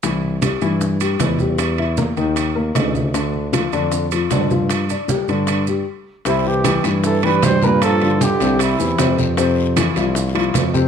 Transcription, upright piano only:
X:1
M:4/4
L:1/8
Q:1/4=154
K:C
V:1 name="Upright piano"
[E,E]2 [G,G] [E,E]2 [G,G] [E,E] [G,G]- | [G,G] [Ee] [_B,_B] [_E,_E]2 [B,B] [_D,E]2 | [D,D]2 [F,F] [D,D]2 [F,F] [D,D] [F,F]- | [F,F] [Dd] [G,G] [D,D]2 [G,G] z2 |
[C,Cc]2 [E,EG] [E,EG]2 [E,EG]2 [_B,,_B,_B]- | [_B,,_B,_B] [D,DF]2 [C,Cc]2 [E,EG] [C,Cc]2 | [C,Cc]2 [E,EF] [F,EF]2 [F,EF]2 [C,Cc] |]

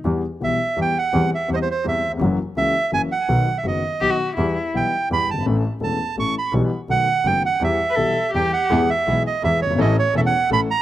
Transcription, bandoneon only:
X:1
M:3/4
L:1/16
Q:1/4=167
K:Em
V:1 name="Bandoneon"
z4 e4 g2 f2- | f2 e2 c/2 ^d/2 c c2 e3 z | z4 e4 ^g2 f2- | f3 e ^d6 z2 |
z4 g4 b2 a2 | z4 a4 ^c'2 b2 | z4 f4 g2 f2 | e8 g2 f2- |
[K:E] f2 e4 d2 e2 c2 | d2 c2 e f3 b2 ^a2 |]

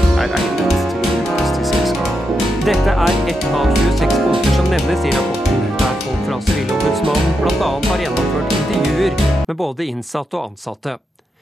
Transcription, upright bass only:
X:1
M:4/4
L:1/8
Q:"Swing" 1/4=177
K:Ebm
V:1 name="Upright bass" clef=bass
E,, z G,,2 F,,2 E,, z | D,,2 C,,2 B,,,2 A,,,2 | G,,,2 A,,, z G,,,2 A,,,2 | B,,,2 D,,2 E,,2 =G,,2 |
A,,2 B,,2 A,,2 =G,,2 | G,, z D,,2 (3=B,,, =A,,, ^F,,, A,,, z | ^G,,,2 B,,, z =B,,,2 ^C,,2 |]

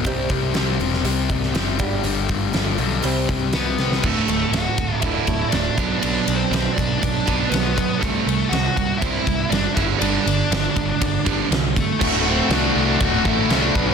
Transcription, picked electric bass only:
X:1
M:4/4
L:1/8
Q:1/4=120
K:Dmix
V:1 name="Picked electric bass" clef=bass
C,, C,, C,, E,,, C,, C,, F,,, G,,, | G,,, G,,, G,,, B,,, C,, C,, C,, C,, | D,,, D,,, D,,, D,,, D,,, D,,, D,,, B,,, | B,,, B,,, B,,, B,,, B,,, B,,, B,,,2 |
C,, C,, C,, C,, C,, C,, F,,, G,,, | G,,, G,,, G,,, G,,, G,,, G,,, C,,2 | D,,,2 C,, C,, D,,, A,,, C,, B,,, |]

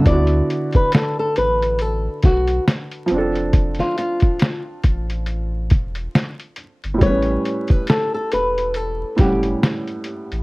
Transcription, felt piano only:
X:1
M:4/4
L:1/8
Q:"Swing 16ths" 1/4=69
K:D
V:1 name="Felt piano"
[D,B,EF]6- [D,B,EF] [=F,=CDA]- | [=F,=CDA]6- [F,CDA] z | [A,,G,B,CB]4- [A,,G,B,CB] [A,,G,Cf]3 |]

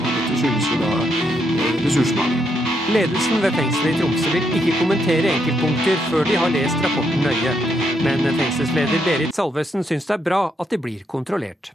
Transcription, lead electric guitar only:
X:1
M:4/4
L:1/8
Q:1/4=155
K:Clyd
V:1 name="Lead electric guitar"
B,2 D2 E2 F E | E3 B,3 z2 | B,2 D2 E2 F E | E3 B,3 z2 |
B,2 D2 E2 F E | E3 B,3 z2 |]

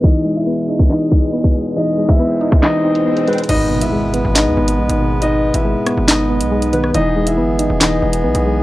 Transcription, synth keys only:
X:1
M:4/4
L:1/8
Q:1/4=139
K:G#m
V:1 name="Synth keys" clef=bass
E, G, B, D E, D B, G, | E, G, B, D E, D B, G, | G,, B,, G, B, D B, G, B,,- | B,,2 G, B, D B, G, D, |
E, G, B, D E, D B, G, |]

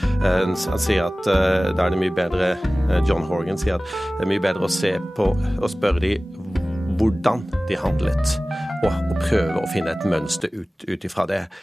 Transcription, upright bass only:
X:1
M:4/4
L:1/16
Q:"Swing 16ths" 1/4=92
K:Dphr
V:1 name="Upright bass" clef=bass
G,,,2 z2 D,,2 z2 E,,4 z2 F,, z | C,,3 z3 D,,4 z6 | G,,,2 z2 D,,2 z2 E,,4 z2 F,, z | C,,3 z3 D,,4 z6 |]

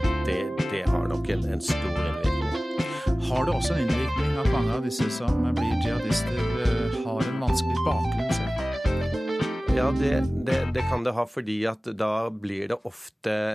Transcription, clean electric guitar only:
X:1
M:4/4
L:1/8
Q:"Swing 16ths" 1/4=109
K:Am
V:1 name="Clean electric guitar"
[D,CFA] z [D,CFA] z3 [D,CFA] [CFA] | z2 [D,CFA] z3 [D,CFA] [CFA] | [A,,G,CE] z [A,,G,CE] z3 [A,,G,CE] [G,CE] | z2 [A,,G,CE] z3 [A,,G,CE] [G,CE] |
[F,C_EA] z [F,CEA] z3 [F,CEA] [CEA] |]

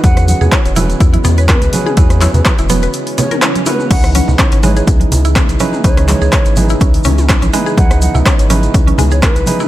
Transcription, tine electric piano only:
X:1
M:4/4
L:1/8
Q:"Swing 16ths" 1/4=124
K:C#m
V:1 name="Tine electric piano"
[CFGB]3 [CFGB]4 [CFGB] | [CFGB]3 [CFGB]4 [CFGB] | [DEGB]3 [DEGB]4 [DEGB] | [DEGB]3 [DEGB]4 [DEGB] |
[DEGB]3 [DEGB]4 [DEGB] |]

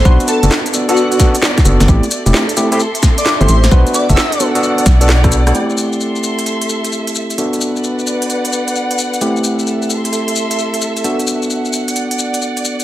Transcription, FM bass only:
X:1
M:4/4
L:1/16
Q:"Swing 16ths" 1/4=131
K:Ador
V:1 name="FM bass" clef=bass
B,,, z2 F,,, z8 z2 F,,, F,,, | A,,, z2 E,,, z8 z G,,, A,,,2 | B,,, z2 F,,, z6 B,,,6 | z16 |
z16 | z16 | z16 |]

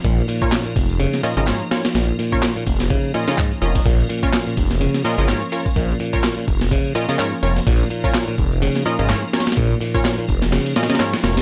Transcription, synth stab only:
X:1
M:4/4
L:1/16
Q:"Swing 16ths" 1/4=126
K:Bbm
V:1 name="Synth stab"
z3 [DFBd]2 z4 z [DFBe] [DFBe] [DFBd] z [DFBd] z | z3 [DFBd]2 z4 z [DFBe] [DFBe] z2 [DFBe]2 | z3 [DFBd]2 z4 z [DFBe] [DFBe] [DFBd] z [DFBd] z | z3 [DFBd]2 z4 z [DFBe] [DFBe] [DFBd] z [DFBd] z |
z3 [DFBd]2 z4 z [DFBe] [DFBe] [DFBd] z [DFBd] z | z3 [DFBd]2 z4 z [DFBe] [DFBe] [DFBd] z [DFBd] z |]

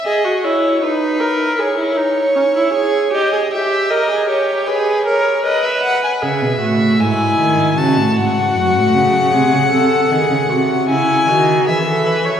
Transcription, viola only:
X:1
M:4/4
L:1/16
Q:1/4=78
K:C#m
V:1 name="Viola"
G F E2 D2 ^A2 G E D2 C E G2 | =G ^G =G2 ^A ^G =G2 ^G2 A2 B4 | G2 F2 E4 F8 | G2 A2 G2 F2 E2 F2 G A B c |]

